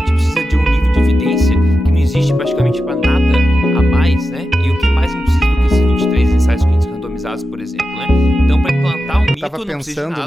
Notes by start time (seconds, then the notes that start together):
Already playing: E3 A3 C#4 A4 G#5
0.07 D#2
0.37 B4
0.51 C#2
0.66 A1 B4
0.81 B1
0.95 C#2 F#3 B3 D#4 G#4
1.25 F#3 B3 C#4 G#4
1.32 D#4
1.40 C#2
1.55 D#2
1.85 D#2
2.14 C#3 D#4 B4
2.29 F4 C#5
2.45 F#4 D#5
2.59 B2 F4 C#5
2.89 D#4 B4
3.03 C#2 F3 B3 C#4 G#4
3.34 B4
3.63 F3 B3 C#4 G#4
3.78 C#2
3.93 D#2
4.52 F2 B4
4.82 C#2 A#4
5.27 D#2
5.42 A#1 G#4
5.56 B1
5.71 C#2 F#3 B3 D#4 G#4
6.00 F#3 B3 D#4 G#4
6.16 C#2
6.31 C#2
6.60 D#2
7.80 G#4
8.09 C#2 F3 B3 C#4 G#4
8.39 C#2
8.68 C#3 B4
9.13 C#2
9.28 C#3 A#4